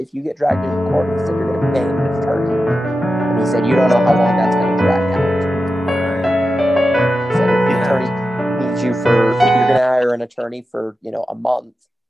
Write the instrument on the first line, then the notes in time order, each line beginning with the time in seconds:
grand piano
0.50 F#2
0.69 A3
0.89 C#3
1.08 A3
1.26 E3
1.44 A3
1.62 C#3
1.80 A3
1.98 C#3
2.15 A3
2.33 E3
2.50 A3
2.67 B2
2.85 D4
3.02 F#3
3.20 D4
3.37 A3
3.53 D4
3.71 F#3 B4
3.90 D4 D5
4.08 F#3 F#5
4.26 D4 A5
4.44 A3 A5
4.63 D4
4.79 F#2 B4
5.16 C#3 A4
5.54 A3
5.88 C#5
6.24 C#4 E5
6.59 D5
6.76 C#5
6.94 B2 B4
7.30 A4
7.34 F#3
7.48 B4
7.66 A3 A4
8.39 D4
9.06 B2 B4
9.40 G#3 F#5